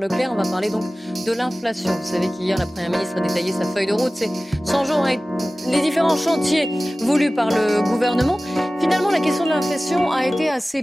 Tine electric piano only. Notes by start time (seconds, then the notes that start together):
0.10 F#3 A#3 D#4 F4
1.85 F#3 A#3 D#4 F4
2.92 F#3 A#3 D#4 F4
4.67 F#3 A#3 D#4 F4
5.73 F#3 B3 D4 F#4
7.50 F#3 B3 D4 F#4
8.56 F#3 B3 D4 F#4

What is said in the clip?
Leclerc. On va parler donc de l'inflation. Vous savez qu'hier, la Première ministre a détaillé sa feuille de route. C'est 100 jours avec les différents chantiers voulus par le gouvernement. Finalement, la question de l'inflation a été assez